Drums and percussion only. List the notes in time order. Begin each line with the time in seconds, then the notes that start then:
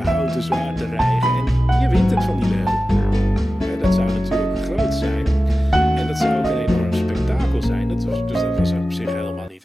0.04 kick, snare
0.28 cross-stick, snare
0.52 snare
0.76 kick, snare
1.00 kick, cross-stick, snare
1.23 snare
1.47 snare
1.71 kick, snare
1.95 kick, cross-stick, snare
2.19 snare
2.42 cross-stick, snare
2.66 kick, snare
2.89 kick, snare
3.13 snare
3.36 cross-stick, snare
3.60 kick, snare
3.84 kick, snare
4.08 cross-stick, snare
4.31 snare
4.55 kick, snare
4.78 kick, cross-stick, snare
5.02 snare
5.26 snare
5.49 kick, snare
5.73 kick, cross-stick, snare
5.96 snare
6.20 cross-stick, snare
6.44 kick, snare
6.68 kick, snare
6.91 snare
7.15 cross-stick, snare
7.39 kick, snare